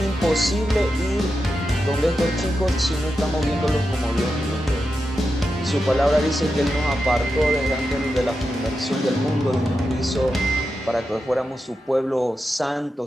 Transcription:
0.00 0.19 C2 medium
0.00 0.19 C3 medium
0.00 0.20 C4 medium
0.00 0.21 D#5 medium
0.18 0.44 A#1 medium
0.18 0.44 A#2 medium
0.18 0.45 A#3 medium
0.18 0.42 C5 medium
0.18 closed hi-hat medium
0.22 snare loud
0.44 0.68 C2 medium
0.44 0.65 C3 medium
0.44 closed hi-hat medium
0.53 0.72 A#4 medium
0.69 1.17 C2 medium
0.69 1.18 C3 medium
0.69 1.19 C4 loud
0.69 0.93 C5 medium
0.69 kick medium
0.69 closed hi-hat medium
0.94 1.01 C5 medium
0.94 closed hi-hat medium
1.17 1.43 C2 medium
1.17 1.40 C3 medium
1.17 1.51 D#5 medium
1.17 snare loud
1.17 closed hi-hat medium
1.44 1.68 F2 medium
1.44 1.68 F3 medium
1.44 1.69 F4 medium
1.44 kick medium
1.44 closed hi-hat medium
1.51 1.69 F5 medium
1.68 1.93 G2 medium
1.68 1.93 G3 medium
1.68 1.93 G4 medium
1.68 4.45 G5 medium
1.68 kick medium
1.68 closed hi-hat medium
1.93 2.17 C2 medium
1.93 2.18 C3 medium
1.93 2.18 C4 medium
1.93 closed hi-hat medium
2.18 2.42 A#1 medium
2.18 2.43 A#2 loud
2.18 2.43 A#3 loud
2.18 snare loud
2.18 closed hi-hat medium
2.43 2.67 C2 medium
2.43 2.64 C3 medium
2.43 closed hi-hat medium
2.67 3.15 C2 medium
2.67 3.16 C3 medium
2.67 3.17 C4 loud
2.67 kick medium
2.67 closed hi-hat medium
2.93 closed hi-hat medium
3.17 3.41 C2 medium
3.17 3.38 C3 medium
3.17 snare loud
3.17 closed hi-hat medium
3.42 3.66 F2 medium
3.42 3.67 F3 medium
3.42 3.67 F4 medium
3.42 kick medium
3.42 closed hi-hat medium
3.67 3.90 G2 medium
3.67 3.92 G3 medium
3.67 3.92 G4 loud
3.67 kick medium
3.67 closed hi-hat medium
3.91 4.15 C2 loud
3.91 4.16 C3 medium
3.91 4.16 C4 medium
3.91 closed hi-hat medium
4.16 4.63 D#2 medium
4.16 4.66 D#3 loud
4.16 4.66 D#4 loud
4.16 snare loud
4.16 closed hi-hat medium
4.43 6.12 F5 medium
4.43 closed hi-hat medium
4.67 5.14 C2 medium
4.67 5.16 C3 medium
4.67 5.16 C4 medium
4.67 kick medium
4.67 closed hi-hat medium
4.93 closed hi-hat medium
5.16 5.40 C2 medium
5.16 5.37 C3 medium
5.16 snare loud
5.16 closed hi-hat medium
5.42 5.65 F2 medium
5.42 5.66 F3 medium
5.42 5.67 F4 medium
5.42 kick loud
5.42 closed hi-hat medium
5.66 5.89 G2 medium
5.66 5.91 G3 medium
5.66 5.92 G4 loud
5.66 snare soft
5.80 snare medium
5.91 6.15 C2 medium
5.91 6.17 C3 medium
5.91 6.17 C4 medium
6.05 snare medium
6.16 6.63 D#2 medium
6.16 6.65 D#3 medium
6.16 6.66 D#4 loud
6.16 snare medium
6.43 snare medium
6.55 snare medium
6.65 10.25 C2 medium
6.65 10.28 C3 medium
6.65 10.29 G3 medium
6.65 10.25 C6 medium
6.65 kick medium
6.65 crash medium
6.69 10.30 C4 loud
6.92 kick medium
6.92 crash soft
7.04 crash soft
7.17 kick medium
7.17 crash soft
7.29 crash soft
7.42 kick medium
7.42 crash soft
7.54 crash soft
7.66 kick medium
7.66 crash soft
7.79 crash soft
7.91 kick medium
7.91 crash soft
8.04 crash soft
8.16 kick medium
8.16 crash soft
8.29 crash medium
8.41 kick medium
8.41 crash soft
8.54 crash soft
8.66 kick medium
8.66 crash soft
8.78 crash soft
8.91 snare medium
9.04 snare medium
9.15 high tom medium
9.28 high tom loud
9.41 high tom medium
9.53 mid tom medium
9.66 mid tom medium
9.79 mid tom loud
9.91 mid tom loud
10.03 mid tom medium
10.15 floor tom loud
10.28 floor tom medium
10.33 10.56 C2 loud
10.33 10.56 C3 loud
10.33 10.57 G3 medium
10.33 10.58 C4 medium
10.33 10.56 C6 medium
10.33 kick medium
10.33 snare loud
10.33 crash loud

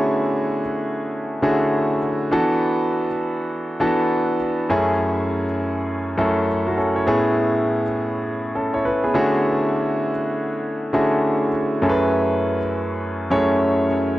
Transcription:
0.00 0.60 D3 medium
0.00 0.60 A3 medium
0.00 0.61 C#4 medium
0.00 0.61 E4 medium
0.00 0.61 F#4 medium
0.00 0.61 G#4 loud
1.42 1.98 D3 medium
1.42 1.98 A3 medium
1.42 1.98 C#4 medium
1.42 1.98 E4 medium
1.42 1.98 F#4 medium
1.42 1.98 G#4 loud
2.31 3.07 E3 medium
2.31 3.07 B3 medium
2.31 3.07 D4 medium
2.31 3.07 F#4 medium
2.31 3.07 A4 loud
3.80 4.35 E3 medium
3.80 4.35 B3 medium
3.80 4.36 D4 medium
3.80 4.36 F#4 medium
3.80 4.36 A4 loud
4.70 5.45 F#2 medium
4.70 5.45 A3 medium
4.70 5.45 C#4 medium
4.70 5.45 E4 medium
4.70 5.45 G#4 loud
6.17 6.73 F#2 medium
6.17 6.47 A3 medium
6.17 6.47 C#4 medium
6.17 6.47 E4 medium
6.17 6.48 A4 medium
6.67 6.77 A3 medium
6.67 6.77 F#4 medium
6.77 6.95 C#4 medium
6.77 6.95 A4 medium
6.96 7.06 E4 medium
6.96 7.24 C#5 medium
7.06 7.82 A2 medium
7.06 7.82 B3 medium
7.06 7.82 C#4 medium
7.06 7.82 E4 medium
7.06 7.83 G#4 loud
8.55 8.73 C#4 medium
8.55 8.73 A4 medium
8.74 8.85 E4 medium
8.74 8.84 C#5 medium
8.85 9.03 B4 medium
9.04 9.32 B3 medium
9.04 9.14 G#4 medium
9.14 10.11 D3 medium
9.14 10.11 A3 medium
9.14 10.11 C#4 medium
9.14 10.11 E4 medium
9.14 10.11 F#4 medium
9.14 10.11 G#4 loud
10.93 11.48 D3 medium
10.93 11.48 A3 medium
10.93 11.48 C#4 medium
10.93 11.49 E4 medium
10.93 11.49 F#4 medium
10.93 11.49 G#4 medium
11.82 12.57 F#2 medium
11.82 12.57 A3 medium
11.82 12.58 C#4 medium
11.82 12.58 E4 medium
11.82 12.58 G#4 medium
11.82 11.91 A4 medium
11.89 12.61 B4 loud
13.30 13.86 F#2 medium
13.30 13.86 A3 medium
13.30 13.86 C#4 medium
13.30 13.86 E4 medium
13.30 13.86 G#4 medium
13.30 13.86 C#5 loud

